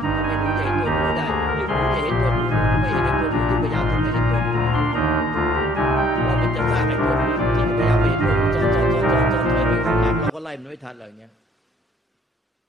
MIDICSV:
0, 0, Header, 1, 2, 480
1, 0, Start_track
1, 0, Key_signature, -3, "major"
1, 0, Tempo, 818554
1, 18, Time_signature, 4, 2, 24, 8
1, 6038, End_track
2, 0, Start_track
2, 0, Title_t, "Pipe organ"
2, 0, Program_c, 0, 19
2, 15, Note_on_c, 0, 31, 62
2, 16, Note_on_c, 0, 82, 70
2, 17, Note_on_c, 0, 43, 67
2, 17, Note_on_c, 0, 63, 83
2, 121, Note_off_c, 0, 82, 0
2, 139, Note_on_c, 0, 80, 67
2, 244, Note_off_c, 0, 80, 0
2, 262, Note_on_c, 0, 79, 67
2, 330, Note_off_c, 0, 63, 0
2, 366, Note_off_c, 0, 79, 0
2, 379, Note_on_c, 0, 65, 69
2, 381, Note_on_c, 0, 80, 63
2, 433, Note_off_c, 0, 31, 0
2, 434, Note_off_c, 0, 43, 0
2, 484, Note_off_c, 0, 65, 0
2, 485, Note_off_c, 0, 80, 0
2, 500, Note_on_c, 0, 51, 64
2, 501, Note_on_c, 0, 39, 65
2, 501, Note_on_c, 0, 67, 80
2, 501, Note_on_c, 0, 82, 64
2, 650, Note_off_c, 0, 51, 0
2, 651, Note_off_c, 0, 39, 0
2, 651, Note_off_c, 0, 67, 0
2, 744, Note_on_c, 0, 38, 64
2, 745, Note_on_c, 0, 50, 66
2, 745, Note_on_c, 0, 68, 77
2, 848, Note_off_c, 0, 68, 0
2, 865, Note_on_c, 0, 70, 83
2, 893, Note_off_c, 0, 38, 0
2, 893, Note_off_c, 0, 50, 0
2, 916, Note_off_c, 0, 82, 0
2, 968, Note_off_c, 0, 70, 0
2, 983, Note_on_c, 0, 68, 83
2, 984, Note_on_c, 0, 48, 67
2, 985, Note_on_c, 0, 36, 67
2, 985, Note_on_c, 0, 84, 70
2, 1132, Note_off_c, 0, 68, 0
2, 1133, Note_off_c, 0, 48, 0
2, 1134, Note_off_c, 0, 36, 0
2, 1227, Note_on_c, 0, 46, 72
2, 1227, Note_on_c, 0, 67, 83
2, 1228, Note_on_c, 0, 34, 73
2, 1329, Note_off_c, 0, 67, 0
2, 1349, Note_on_c, 0, 65, 82
2, 1375, Note_off_c, 0, 46, 0
2, 1376, Note_off_c, 0, 34, 0
2, 1398, Note_off_c, 0, 84, 0
2, 1451, Note_off_c, 0, 65, 0
2, 1468, Note_on_c, 0, 63, 79
2, 1469, Note_on_c, 0, 32, 66
2, 1469, Note_on_c, 0, 44, 68
2, 1470, Note_on_c, 0, 80, 76
2, 1616, Note_off_c, 0, 63, 0
2, 1617, Note_off_c, 0, 32, 0
2, 1617, Note_off_c, 0, 44, 0
2, 1705, Note_on_c, 0, 48, 61
2, 1706, Note_on_c, 0, 65, 84
2, 1707, Note_on_c, 0, 36, 67
2, 1809, Note_off_c, 0, 65, 0
2, 1825, Note_on_c, 0, 63, 79
2, 1854, Note_off_c, 0, 48, 0
2, 1856, Note_off_c, 0, 36, 0
2, 1882, Note_off_c, 0, 80, 0
2, 1928, Note_off_c, 0, 63, 0
2, 1949, Note_on_c, 0, 62, 80
2, 1949, Note_on_c, 0, 82, 73
2, 1950, Note_on_c, 0, 46, 69
2, 1951, Note_on_c, 0, 34, 70
2, 2096, Note_off_c, 0, 62, 0
2, 2096, Note_off_c, 0, 82, 0
2, 2097, Note_off_c, 0, 46, 0
2, 2098, Note_off_c, 0, 34, 0
2, 2184, Note_on_c, 0, 84, 70
2, 2186, Note_on_c, 0, 32, 67
2, 2186, Note_on_c, 0, 44, 66
2, 2186, Note_on_c, 0, 65, 81
2, 2288, Note_off_c, 0, 65, 0
2, 2303, Note_on_c, 0, 63, 77
2, 2332, Note_off_c, 0, 84, 0
2, 2334, Note_off_c, 0, 32, 0
2, 2334, Note_off_c, 0, 44, 0
2, 2407, Note_off_c, 0, 63, 0
2, 2424, Note_on_c, 0, 34, 72
2, 2424, Note_on_c, 0, 82, 70
2, 2425, Note_on_c, 0, 46, 66
2, 2425, Note_on_c, 0, 65, 85
2, 2527, Note_off_c, 0, 82, 0
2, 2539, Note_on_c, 0, 80, 71
2, 2571, Note_off_c, 0, 34, 0
2, 2572, Note_off_c, 0, 46, 0
2, 2643, Note_off_c, 0, 80, 0
2, 2660, Note_on_c, 0, 82, 71
2, 2661, Note_on_c, 0, 38, 68
2, 2661, Note_on_c, 0, 50, 67
2, 2732, Note_off_c, 0, 65, 0
2, 2764, Note_off_c, 0, 82, 0
2, 2778, Note_on_c, 0, 84, 78
2, 2779, Note_on_c, 0, 62, 81
2, 2809, Note_off_c, 0, 38, 0
2, 2809, Note_off_c, 0, 50, 0
2, 2882, Note_off_c, 0, 84, 0
2, 2883, Note_off_c, 0, 62, 0
2, 2897, Note_on_c, 0, 39, 73
2, 2898, Note_on_c, 0, 51, 68
2, 2898, Note_on_c, 0, 63, 88
2, 2898, Note_on_c, 0, 82, 76
2, 3046, Note_off_c, 0, 39, 0
2, 3047, Note_off_c, 0, 51, 0
2, 3047, Note_off_c, 0, 63, 0
2, 3133, Note_on_c, 0, 38, 70
2, 3133, Note_on_c, 0, 50, 68
2, 3134, Note_on_c, 0, 65, 88
2, 3239, Note_off_c, 0, 65, 0
2, 3253, Note_on_c, 0, 67, 83
2, 3283, Note_off_c, 0, 38, 0
2, 3283, Note_off_c, 0, 50, 0
2, 3309, Note_off_c, 0, 82, 0
2, 3358, Note_off_c, 0, 67, 0
2, 3376, Note_on_c, 0, 36, 74
2, 3376, Note_on_c, 0, 63, 87
2, 3376, Note_on_c, 0, 80, 74
2, 3377, Note_on_c, 0, 48, 69
2, 3480, Note_off_c, 0, 80, 0
2, 3496, Note_on_c, 0, 79, 74
2, 3524, Note_off_c, 0, 36, 0
2, 3525, Note_off_c, 0, 48, 0
2, 3599, Note_off_c, 0, 79, 0
2, 3619, Note_on_c, 0, 34, 73
2, 3620, Note_on_c, 0, 46, 69
2, 3620, Note_on_c, 0, 82, 75
2, 3721, Note_off_c, 0, 82, 0
2, 3739, Note_on_c, 0, 84, 74
2, 3766, Note_off_c, 0, 34, 0
2, 3767, Note_off_c, 0, 46, 0
2, 3787, Note_off_c, 0, 63, 0
2, 3840, Note_off_c, 0, 84, 0
2, 3853, Note_on_c, 0, 38, 75
2, 3853, Note_on_c, 0, 65, 73
2, 3854, Note_on_c, 0, 50, 76
2, 3854, Note_on_c, 0, 70, 84
2, 3957, Note_off_c, 0, 65, 0
2, 3974, Note_on_c, 0, 63, 67
2, 4002, Note_off_c, 0, 38, 0
2, 4003, Note_off_c, 0, 50, 0
2, 4077, Note_off_c, 0, 63, 0
2, 4090, Note_on_c, 0, 62, 67
2, 4091, Note_on_c, 0, 36, 65
2, 4093, Note_on_c, 0, 48, 70
2, 4164, Note_off_c, 0, 70, 0
2, 4195, Note_off_c, 0, 62, 0
2, 4206, Note_on_c, 0, 72, 85
2, 4207, Note_on_c, 0, 63, 71
2, 4240, Note_off_c, 0, 36, 0
2, 4242, Note_off_c, 0, 48, 0
2, 4313, Note_off_c, 0, 63, 0
2, 4313, Note_off_c, 0, 72, 0
2, 4327, Note_on_c, 0, 46, 72
2, 4328, Note_on_c, 0, 74, 87
2, 4329, Note_on_c, 0, 65, 76
2, 4330, Note_on_c, 0, 34, 70
2, 4477, Note_off_c, 0, 46, 0
2, 4478, Note_off_c, 0, 74, 0
2, 4479, Note_off_c, 0, 34, 0
2, 4568, Note_on_c, 0, 33, 68
2, 4568, Note_on_c, 0, 45, 72
2, 4569, Note_on_c, 0, 75, 90
2, 4673, Note_off_c, 0, 75, 0
2, 4691, Note_on_c, 0, 77, 93
2, 4717, Note_off_c, 0, 33, 0
2, 4717, Note_off_c, 0, 45, 0
2, 4741, Note_off_c, 0, 65, 0
2, 4794, Note_off_c, 0, 77, 0
2, 4810, Note_on_c, 0, 75, 92
2, 4811, Note_on_c, 0, 31, 75
2, 4811, Note_on_c, 0, 43, 75
2, 4813, Note_on_c, 0, 67, 78
2, 4835, Note_off_c, 0, 75, 0
2, 4853, Note_on_c, 0, 77, 75
2, 4893, Note_off_c, 0, 77, 0
2, 4893, Note_on_c, 0, 75, 91
2, 4959, Note_off_c, 0, 31, 0
2, 4959, Note_off_c, 0, 43, 0
2, 4990, Note_off_c, 0, 75, 0
2, 5049, Note_on_c, 0, 46, 81
2, 5051, Note_on_c, 0, 34, 77
2, 5053, Note_on_c, 0, 74, 94
2, 5154, Note_off_c, 0, 74, 0
2, 5169, Note_on_c, 0, 72, 91
2, 5198, Note_off_c, 0, 46, 0
2, 5200, Note_off_c, 0, 34, 0
2, 5224, Note_off_c, 0, 67, 0
2, 5272, Note_off_c, 0, 72, 0
2, 5288, Note_on_c, 0, 48, 82
2, 5289, Note_on_c, 0, 70, 94
2, 5290, Note_on_c, 0, 36, 81
2, 5290, Note_on_c, 0, 63, 84
2, 5438, Note_off_c, 0, 48, 0
2, 5439, Note_off_c, 0, 70, 0
2, 5440, Note_off_c, 0, 36, 0
2, 5538, Note_on_c, 0, 72, 85
2, 5539, Note_on_c, 0, 34, 72
2, 5539, Note_on_c, 0, 46, 73
2, 5639, Note_off_c, 0, 72, 0
2, 5654, Note_on_c, 0, 70, 88
2, 5686, Note_off_c, 0, 34, 0
2, 5686, Note_off_c, 0, 46, 0
2, 5705, Note_off_c, 0, 63, 0
2, 5757, Note_off_c, 0, 70, 0
2, 5774, Note_on_c, 0, 65, 83
2, 5775, Note_on_c, 0, 69, 92
2, 5776, Note_on_c, 0, 33, 78
2, 5776, Note_on_c, 0, 45, 81
2, 5923, Note_off_c, 0, 65, 0
2, 5923, Note_off_c, 0, 69, 0
2, 5924, Note_off_c, 0, 33, 0
2, 5924, Note_off_c, 0, 45, 0
2, 6017, Note_on_c, 0, 43, 69
2, 6018, Note_on_c, 0, 67, 75
2, 6019, Note_on_c, 0, 31, 75
2, 6019, Note_on_c, 0, 72, 91
2, 6038, Note_off_c, 0, 31, 0
2, 6038, Note_off_c, 0, 43, 0
2, 6038, Note_off_c, 0, 67, 0
2, 6038, Note_off_c, 0, 72, 0
2, 6038, End_track
0, 0, End_of_file